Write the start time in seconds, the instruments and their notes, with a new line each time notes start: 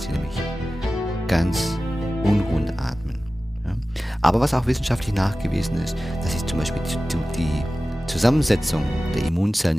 Already playing: sub bass E1, analog synth pad E3 B3 E4 B4, viola section G3, french horn section E4
0.12 double bass section E1, cello section E2, violin section B4 E5
0.36 double bass section E1, cello section E2, viola section B3, violin section E4 G4 B4
0.59 double bass section E1, cello section E2, violin section G4 B4
0.83 sub bass A1, double bass section A1, cello section A2, analog synth pad C3 E3 E4 A4, viola section A3, violin section E4 A4, french horn section F#4, taiko
1.06 double bass section A1, cello section A2, violin section A4 C5
1.30 double bass section A1, cello section A2, french horn section E4, violin section A4 C5 E5
1.54 double bass section A1, cello section A2, violin section E4 A4, taiko
1.78 viola section C4, french horn section E4
2.01 double bass section A1, cello section A2, violin section A4 C5 E5
2.25 double bass section A1, cello section A2, viola section B3, violin section E4 A4
2.49 double bass section A1, cello section A2, violin section A4 C5
4.61 sub bass E1, double bass section E1, cello section E2, trombone section B2 E3, analog synth pad E3 B3 G4 B4, french horn section B3 G4, viola section G4, violin section B4 E5, taiko, sub drop
5.32 taiko
8.38 sub bass D#1, double bass section D#2, cello section D#2, trombone section B2 F#3, analog synth pad F#3 B3 F#4 B4, french horn section B3 F#4, viola section F#4, violin section B4 F#5, taiko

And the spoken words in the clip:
sie nämlich ganz unrund atmen. Ja. Aber was auch wissenschaftlich nachgewiesen ist, dass sich zum Beispiel die Zusammensetzung der Immunzellen